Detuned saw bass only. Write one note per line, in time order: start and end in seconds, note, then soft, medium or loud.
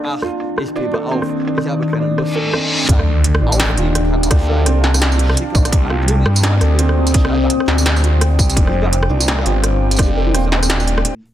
2.89 3.41 D2 loud
3.42 3.76 A1 medium
3.77 4.29 D#1 loud
4.31 4.65 D2 loud
4.66 5.36 C2 medium
5.55 5.71 A1 medium
5.73 6.25 C2 loud
6.26 6.60 G2 loud
6.62 7.14 D2 loud
7.14 7.49 C2 loud
7.68 8.38 D2 medium
8.39 8.55 C2 medium
8.57 9.09 F1 loud
9.10 9.44 C2 loud
9.46 9.98 G1 loud
9.99 10.33 F1 loud
10.34 11.04 D#1 loud